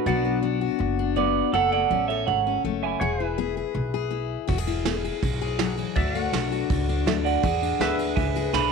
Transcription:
Already playing: F#4 B4
0.06 B1 B2 F#3 B3 D4 F#4 D5 F#5
0.25 B3
0.43 F#3 D4
0.61 F#4
0.79 F#1 F#2
0.99 D4
1.16 F#3 B3 B4 D5
1.53 F#1 F#2 A4 C#5 F#5
1.72 A3 D5 F#5
1.91 A1 F#3 C#4
2.08 A4 C#5 E5
2.27 G#1 C#3 C#5 F#5
2.47 C#4
2.64 F#1 F#3 A3
2.83 E5 G#5
3.00 E1 E3 G#4 C#5 F#5
3.20 E4
3.25 B4 E5
3.38 B3 G#4
3.57 G#4
3.75 B1 B2
3.94 G#4
4.11 B3 E4
4.47 E1 E3 F#4, kick, ride
4.58 G#4
4.67 E4, ride
4.85 B3 G#4, snare, ride
5.04 G#4, ride
5.23 B1 B2, kick, ride
5.41 G#4, ride
5.59 F#3, snare, ride
5.77 E3, ride
5.96 D2 D3 F#4 D5 E5, kick, ride
6.15 A3, ride
6.22 F#5
6.32 B1 F#3 D4, snare, ride
6.52 F#4, ride
6.70 C#2 A2, kick, ride
6.89 D4, ride
7.06 D2 F#3 A3 A4 E5, snare, ride
7.25 D5 F#5, ride
7.43 E2 E3 G#4, kick, ride
7.62 D4, ride
7.80 D2 B3 G#4 B4 E5, snare, ride
7.99 G#4, ride
8.16 C#2 B2 E5 G#5, kick, ride
8.35 G#4, ride
8.53 B1 B3 D4 G#5 B5, snare, ride

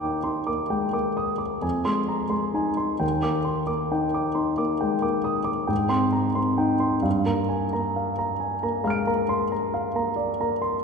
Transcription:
Already playing: D#2 A#3 D#4 G5 C6
0.00 D6
0.24 D#4 C6
0.47 A#3 D6
0.70 G#3 G5
0.93 A#3 D6
1.17 D#6
1.38 D6
1.62 F2 G#5
1.85 G#3 C6
2.08 A#5
2.30 G#3 C6
2.54 D#4 G#5
2.77 C6
2.99 D#2 G5
3.23 A#3 D6
3.45 C6
3.67 A#3 D6
3.92 D#4 G5
4.14 D6
4.35 D#4 C6
4.58 A#3 D6
4.81 G#3 G5
5.02 A#3 D6
5.24 D#6
5.44 D6
5.67 G#2 G5
5.89 C4 C6
6.13 A#5
6.35 C4 C6
6.58 D#4 G5
6.80 C6
7.02 G2 F5
7.26 A#3 A#5
7.49 G#5
7.73 A#3 A#5
7.96 F5
8.19 A#5
8.40 G#5
8.63 A#3 A#5
8.84 G#3 F5 A#5 F6
8.90 D7
9.07 A#3 A#5
9.29 C6
9.52 A#5
9.74 F5
9.95 A#3 A#5
10.16 D5
10.41 A#3 A#5
10.62 C6

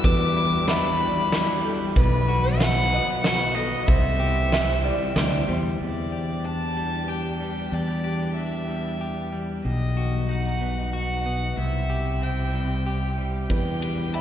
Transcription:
Already playing: E3 G3 B3 D4 E4 F#4 G4
0.04 E2 B4 D6, kick, closed hi-hat
0.36 E4
0.68 D4 E5 B5, snare, closed hi-hat
1.00 G3 D5
1.32 E4, snare, closed hi-hat
1.64 G3 A4
1.96 B1 B2 D#3 F#3 B3 B4, kick, closed hi-hat
2.28 F#4
2.60 E5 F#5, snare, closed hi-hat
2.92 B3 D#5
3.24 F#4 F#5, snare, closed hi-hat
3.54 B3 A4 D#5
3.87 C2 C3 E3 G3 C4 C5 E5, kick, closed hi-hat
4.20 G4
4.52 E4 E5, snare, closed hi-hat
4.84 G3 D5
5.16 D2 G4, snare, closed hi-hat
5.48 E2 G3 C5
5.80 E2 E3 B3 D4 G4 D5
6.12 G4
6.44 D4 A5
6.76 G3
7.08 G4 G5
7.40 G3
7.72 E2 D5
8.04 G4
8.36 D4 E5
8.69 G3
9.01 G4
9.32 G3
9.65 B1 B2 D#4 D#5
9.97 F#4
10.29 D#4 F#5
10.61 B3
10.93 F#4 F#5
11.26 B3
11.56 C2 C3 C4 E4 G4 E5
11.90 G4
12.22 C4 G5
12.53 G3
12.86 G4
13.18 G3
13.49 E2 E3 B3 D4 B4 G5, kick, ride
13.82 G4, ride
14.13 D4 E5 B5, ride

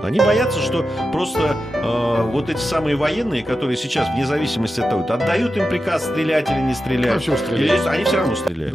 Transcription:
Already playing: G3 D4 G4 D5
0.19 C1 C2 C5
0.37 B4
0.61 G3 C4 E4
0.97 G3 C4 E4 G5
1.35 A0 A1 A4
1.74 F#3 C4 E4 D5
2.15 A#0 A#1 F#3 E4 F#4 C#5
2.55 B0 B1 B4
3.02 F#3 D#4 F#4
3.47 F#3 D#4 F#4 B4
3.96 E2 E5 G5
4.38 G3 B3 E4
4.81 G3 B3 E4 D5 F#5
5.20 G2 B4 E5
5.59 G3 B3 E4 B4 D5
6.02 G3 B3 E4 G4 B4
6.46 C2 E5 G5
6.90 G3 B3 E4
7.30 G3 B3 E4 C5 E5
7.69 E2 B4 D5
8.06 G3 C4 E4 G4 C5

